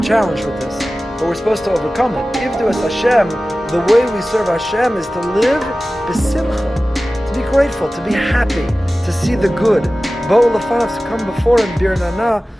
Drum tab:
HH |xxxxxxxxxxx-xxo-|xxxxxxoxxxxxxxo-|xxxxxxxxxxx-xxo-|xxxxxxxxxxx-xxo-|
SD |----o-------o---|----o-------or--|----o-------o---|----o-------o---|
BD |----------------|----------------|o--o-------o-o--|o--o-------o-oo-|